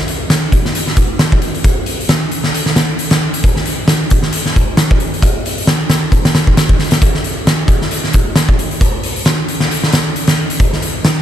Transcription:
0.08 closed hi-hat medium
0.30 snare loud
0.30 closed hi-hat medium
0.52 kick medium
0.52 closed hi-hat medium
0.65 snare soft
0.75 closed hi-hat medium
0.87 snare soft
0.97 kick medium
0.97 closed hi-hat medium
1.19 snare loud
1.19 closed hi-hat medium
1.32 kick medium
1.42 closed hi-hat medium
1.55 closed hi-hat soft
1.64 kick loud
1.64 closed hi-hat medium
1.86 closed hi-hat medium
2.00 closed hi-hat soft
2.09 snare loud
2.09 closed hi-hat medium
2.31 closed hi-hat medium
2.44 snare medium
2.54 closed hi-hat medium
2.66 snare soft
2.76 snare loud
2.76 closed hi-hat medium
2.99 closed hi-hat medium
3.11 snare loud
3.11 closed hi-hat medium
3.34 closed hi-hat medium
3.44 kick loud
3.44 closed hi-hat medium
3.56 snare soft
3.66 closed hi-hat medium
3.88 snare loud
3.88 closed hi-hat medium
4.10 kick medium
4.10 closed hi-hat medium
4.23 snare soft
4.33 closed hi-hat medium
4.46 snare soft
4.56 kick loud
4.56 closed hi-hat medium
4.77 snare loud
4.77 closed hi-hat medium
4.91 kick loud
5.00 closed hi-hat medium
5.14 closed hi-hat soft
5.22 kick loud
5.22 closed hi-hat medium
5.46 closed hi-hat medium
5.58 closed hi-hat soft
5.67 snare loud
5.67 closed hi-hat medium
5.90 snare loud
5.90 closed hi-hat medium
6.12 kick medium
6.12 closed hi-hat medium
6.25 snare loud
6.25 closed hi-hat medium
6.35 snare loud
6.35 closed hi-hat medium
6.47 kick medium
6.57 snare loud
6.57 closed hi-hat medium
6.69 kick loud
6.79 snare soft
6.79 open hi-hat medium
6.91 snare loud
6.91 closed hi-hat medium
7.02 kick loud
7.02 closed hi-hat medium
7.15 snare soft
7.24 closed hi-hat medium
7.47 snare loud
7.47 closed hi-hat medium
7.68 kick loud
7.68 closed hi-hat medium
7.82 snare soft
7.91 closed hi-hat medium
8.04 snare soft
8.13 kick medium
8.13 closed hi-hat medium
8.36 snare loud
8.36 closed hi-hat medium
8.49 kick medium
8.59 closed hi-hat medium
8.71 closed hi-hat soft
8.81 kick loud
8.81 closed hi-hat medium
9.03 closed hi-hat medium
9.16 closed hi-hat soft
9.25 snare loud
9.25 closed hi-hat medium
9.48 closed hi-hat medium
9.60 snare medium
9.71 closed hi-hat medium
9.83 snare medium
9.93 snare loud
9.93 closed hi-hat medium
10.16 closed hi-hat medium
10.27 snare loud
10.27 closed hi-hat medium
10.50 closed hi-hat medium
10.60 kick loud
10.60 closed hi-hat medium
10.73 snare soft
10.82 closed hi-hat medium
11.05 snare loud
11.05 closed hi-hat medium

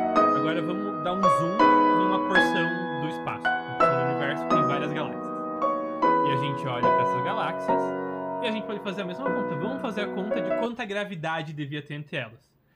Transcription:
0.00 0.15 F#2 medium
0.00 0.16 D#3 medium
0.00 0.21 A#3 medium
0.00 0.21 D#4 medium
0.00 0.21 E4 medium
0.00 0.13 F#4 medium
0.00 0.17 D#5 loud
0.00 0.17 F#5 loud
0.15 1.57 G#2 medium
0.15 1.57 D#3 medium
0.15 1.57 B3 medium
0.15 1.58 G#4 medium
0.15 1.21 D#5 medium
0.15 1.24 D#6 loud
1.23 1.59 C#5 medium
1.23 1.61 C#6 loud
1.59 2.35 G#2 medium
1.59 2.35 D#3 medium
1.59 2.35 B3 medium
1.59 2.36 G#4 medium
1.59 2.34 B4 loud
1.59 2.37 B5 loud
2.35 3.77 E2 medium
2.35 3.78 E3 medium
2.35 3.78 B3 medium
2.35 3.78 B4 medium
2.35 3.42 G#5 medium
2.35 3.45 G#6 loud
3.45 3.80 F#5 medium
3.45 3.82 F#6 loud
3.80 4.50 E2 medium
3.80 4.51 E3 medium
3.80 4.50 B3 medium
3.80 4.51 B4 medium
3.80 4.49 E5 medium
3.80 4.52 E6 loud
4.50 5.99 D#2 medium
4.50 5.99 F#3 medium
4.50 5.99 B3 medium
4.50 6.00 B4 soft
4.50 5.60 D#5 medium
4.50 5.64 D#6 loud
5.62 6.00 C#5 medium
5.62 6.02 C#6 medium
6.02 6.82 E2 medium
6.02 6.82 E3 soft
6.02 6.83 C#4 medium
6.02 6.83 G#4 medium
6.02 6.81 B4 medium
6.02 6.81 B5 loud
6.83 7.65 F#2 medium
6.83 7.66 C#3 soft
6.83 7.66 C#4 soft
6.83 7.67 F#4 soft
6.83 7.65 B4 medium
6.83 7.68 B5 medium
7.68 9.23 F#2 medium
7.68 9.23 C#3 soft
7.68 9.23 C#4 soft
7.68 9.24 F#4 soft
7.68 8.86 A#4 medium
7.68 8.89 A#5 medium
9.26 10.66 B1 medium
9.26 10.33 B4 medium
9.63 10.20 F#2 soft
9.97 10.29 B3 soft
9.97 10.30 F#4 soft
10.31 10.66 D#3 soft
10.31 10.50 C#5 medium
10.50 10.66 E5 medium

